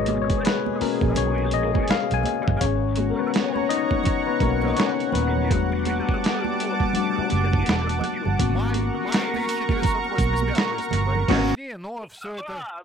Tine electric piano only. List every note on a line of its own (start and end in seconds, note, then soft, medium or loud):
0.00 0.81 A#4 medium
0.00 0.46 B4 medium
0.00 0.22 C#5 medium
0.00 0.21 D#5 medium
0.22 0.46 C#5 medium
0.46 0.82 B4 medium
0.80 1.85 A#3 medium
0.80 1.85 B3 soft
0.80 1.85 C#4 medium
0.80 1.85 F#4 medium
0.80 1.18 A#4 medium
1.18 1.51 C#5 loud
1.54 1.87 D#5 medium
1.90 2.14 F5 loud
2.14 2.58 G#5 loud
2.61 2.97 C#4 medium
2.61 3.12 C#5 medium
2.97 5.46 G#3 soft
2.97 3.19 B3 soft
2.97 3.56 C#4 soft
2.97 4.41 F#4 soft
3.10 3.19 A#4 medium
3.19 3.53 B3 medium
3.19 3.53 B4 medium
3.55 3.63 C#4 medium
3.55 3.61 C#5 medium
3.69 4.24 D#4 medium
3.69 4.24 D#5 loud
4.27 4.40 B3 medium
4.27 4.40 B4 medium
4.41 4.76 A#3 medium
4.41 4.74 B3 soft
4.41 4.74 C#4 soft
4.41 4.74 F#4 medium
4.41 4.79 A#4 medium
4.78 4.95 C#4 medium
4.78 4.94 C#5 medium
5.13 8.00 B3 medium
5.13 7.99 B4 medium
5.50 6.95 G3 medium
5.50 6.95 A3 soft
5.50 6.95 D4 soft
5.50 6.96 F#4 medium
6.96 7.28 G3 soft
6.96 7.28 A3 soft
6.96 7.28 D4 soft
6.96 7.28 F#4 medium
8.39 8.90 A#3 medium
8.39 8.90 B3 medium
8.39 8.91 C#4 soft
8.39 8.91 F#4 medium
11.29 11.54 A#3 medium
11.29 11.54 B3 medium
11.29 11.55 C#4 medium
11.29 11.55 F#4 medium